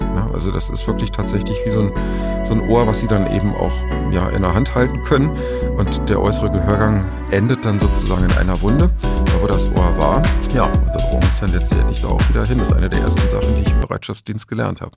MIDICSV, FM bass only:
0, 0, Header, 1, 2, 480
1, 0, Start_track
1, 0, Tempo, 487805
1, 10, Time_signature, 4, 2, 24, 8
1, 13604, End_track
2, 0, Start_track
2, 0, Title_t, "FM bass"
2, 0, Program_c, 0, 39
2, 10, Note_on_c, 0, 30, 83
2, 1909, Note_off_c, 0, 30, 0
2, 1930, Note_on_c, 0, 30, 87
2, 3589, Note_off_c, 0, 30, 0
2, 3610, Note_on_c, 0, 35, 90
2, 5509, Note_off_c, 0, 35, 0
2, 5531, Note_on_c, 0, 35, 88
2, 7211, Note_off_c, 0, 35, 0
2, 7691, Note_on_c, 0, 28, 97
2, 8016, Note_off_c, 0, 28, 0
2, 8064, Note_on_c, 0, 28, 84
2, 8613, Note_off_c, 0, 28, 0
2, 8890, Note_on_c, 0, 28, 81
2, 8994, Note_off_c, 0, 28, 0
2, 9024, Note_on_c, 0, 35, 88
2, 9107, Note_off_c, 0, 35, 0
2, 9370, Note_on_c, 0, 31, 92
2, 9563, Note_off_c, 0, 31, 0
2, 9610, Note_on_c, 0, 28, 99
2, 9936, Note_off_c, 0, 28, 0
2, 9983, Note_on_c, 0, 28, 85
2, 10532, Note_off_c, 0, 28, 0
2, 10811, Note_on_c, 0, 28, 82
2, 10914, Note_off_c, 0, 28, 0
2, 10944, Note_on_c, 0, 35, 91
2, 11027, Note_off_c, 0, 35, 0
2, 11291, Note_on_c, 0, 33, 93
2, 11483, Note_off_c, 0, 33, 0
2, 11530, Note_on_c, 0, 33, 99
2, 11856, Note_off_c, 0, 33, 0
2, 11904, Note_on_c, 0, 33, 85
2, 12453, Note_off_c, 0, 33, 0
2, 12731, Note_on_c, 0, 33, 80
2, 12834, Note_off_c, 0, 33, 0
2, 12864, Note_on_c, 0, 40, 87
2, 12947, Note_off_c, 0, 40, 0
2, 13211, Note_on_c, 0, 37, 94
2, 13403, Note_off_c, 0, 37, 0
2, 13451, Note_on_c, 0, 33, 99
2, 13604, Note_off_c, 0, 33, 0
2, 13604, End_track
0, 0, End_of_file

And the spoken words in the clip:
Ne? Also das ist wirklich tatsächlich wie so ein, so ein Ohr, was sie dann eben auch ja, in der Hand halten können. Und der äußere Gehörgang endet dann sozusagen in einer Wunde, da wo das Ohr war. Ja, und das Ohr muss dann letztendlich da auch wieder hin. Das ist eine der ersten Sachen, die ich im Bereitschaftsdienst gelernt habe.